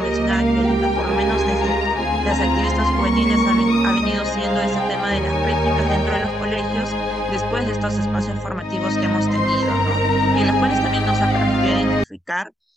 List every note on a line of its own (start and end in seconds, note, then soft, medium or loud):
0.00 1.96 C#2 soft
0.00 0.96 A#3 soft
0.00 1.96 G4 soft
0.00 1.97 A#4 soft
0.00 0.32 D#5 medium
0.32 0.66 F5 soft
0.66 1.00 G5 medium
0.97 2.00 G#3 soft
0.97 1.66 G#5 medium
1.01 1.99 F4 soft
1.64 1.99 A#5 medium
1.97 2.98 D2 soft
1.97 2.99 C4 soft
1.97 2.99 F4 soft
1.97 2.98 F4 soft
1.97 2.98 G#4 soft
1.97 2.31 G#5 medium
2.32 2.66 A#5 medium
2.67 3.00 C6 medium
2.98 4.05 C#2 soft
2.98 4.05 A#3 soft
2.98 4.04 C#4 soft
2.98 4.03 A#4 soft
2.98 3.70 C#6 medium
3.71 4.06 D#6 medium
4.03 5.09 C2 soft
4.03 5.10 C2 soft
4.03 5.09 G#3 soft
4.03 5.09 D#4 soft
4.03 5.10 G#4 soft
4.03 5.10 C5 soft
4.03 4.41 D#5 medium
4.42 4.77 F5 soft
4.78 5.14 G5 soft
5.12 6.26 D#2 soft
5.12 6.26 G3 soft
5.12 6.24 D#4 soft
5.12 6.27 A#4 soft
5.12 6.27 C#5 soft
5.12 5.86 G#5 medium
5.88 6.27 G5 soft
6.25 8.36 G#1 soft
6.25 8.35 G#2 soft
6.25 8.36 G#3 soft
6.25 8.35 D#4 soft
6.25 8.36 G#4 soft
6.25 8.36 C5 soft
6.25 8.22 G#5 soft
8.60 9.62 G#1 soft
8.60 9.61 G#2 soft
8.60 12.04 C4 soft
8.60 9.62 D#4 soft
8.60 9.28 D#4 soft
8.60 9.27 D#5 medium
9.32 9.66 C5 soft
9.32 9.65 C6 medium
9.64 10.67 G1 soft
9.64 10.66 G2 soft
9.64 10.65 D#4 soft
9.64 10.35 A#4 soft
9.64 10.35 A#5 medium
10.34 10.68 G#4 soft
10.34 10.69 G#5 medium
10.66 12.04 G#1 soft
10.66 12.04 G#2 soft
10.66 11.65 D#4 soft
10.66 11.34 G4 medium
10.66 11.33 G5 medium
11.34 11.69 F4 medium
11.34 11.68 F5 medium
11.65 12.01 G#4 soft
11.65 12.04 D#5 medium
11.69 12.04 D#4 medium
11.99 12.04 G4 soft